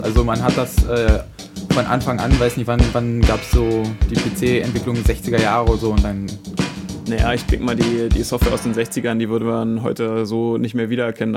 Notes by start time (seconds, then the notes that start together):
0.04 snare, closed hi-hat
0.16 kick, closed hi-hat
0.33 closed hi-hat, high conga
0.46 snare, muted conga
0.77 kick, closed hi-hat, low conga
0.96 closed hi-hat
1.08 kick, closed hi-hat
1.39 closed hi-hat, muted conga
1.56 closed hi-hat, high conga
1.70 snare, muted conga
1.86 high conga
2.00 closed hi-hat, high conga, low conga
2.19 snare, closed hi-hat
2.31 kick, snare, crash
2.79 kick, snare
3.23 kick, snare, crash
3.53 kick, closed hi-hat, muted conga
3.71 closed hi-hat
3.84 closed hi-hat, muted conga
4.01 kick, closed hi-hat, high conga
4.15 snare, closed hi-hat, muted conga
4.31 high conga
4.45 closed hi-hat, muted conga, high conga, low conga
4.63 snare, closed hi-hat
4.75 closed hi-hat, high conga, low conga
4.94 snare
5.05 kick, closed hi-hat, muted conga
5.24 closed hi-hat, high conga
5.37 snare, closed hi-hat, muted conga
5.67 kick, open hi-hat, muted conga, low conga
5.85 closed hi-hat
5.98 kick, closed hi-hat
6.28 closed hi-hat, muted conga
6.45 closed hi-hat, high conga
6.57 snare, closed hi-hat, muted conga
6.76 closed hi-hat, high conga
6.89 closed hi-hat, high conga, low conga
7.06 closed hi-hat
7.18 kick, closed hi-hat, high conga, low conga
7.36 snare
7.48 kick, closed hi-hat, muted conga
7.68 closed hi-hat, high conga
7.80 snare, closed hi-hat, muted conga
7.98 closed hi-hat
8.11 kick, open hi-hat, low conga
8.29 closed hi-hat
8.41 kick, snare, china, high conga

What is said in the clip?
Also man hat das äh, von Anfang an, weiß nicht, wann, wann gab es so die PC-Entwicklung 60er Jahre oder so und dann. Naja, ich denke mal, die, die Software aus den 60ern, die würde man heute so nicht mehr wiedererkennen.